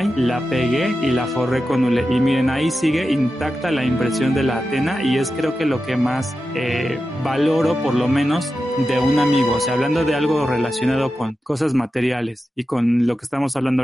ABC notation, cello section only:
X:1
M:6/8
L:1/16
Q:3/8=43
K:Ddor
V:1 name="Cello section" clef=bass
E,6 B,,4 C,2 | D,4 E,2 G,4 E,2 | D,3 E, F, E, D,6 | B,6 A,6 |]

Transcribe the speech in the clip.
la pegué y la forré con hule. Y miren, ahí sigue intacta la impresión de la Atena y es creo que lo que más eh, valoro, por lo menos, de un amigo. O sea, hablando de algo relacionado con cosas materiales y con lo que estamos hablando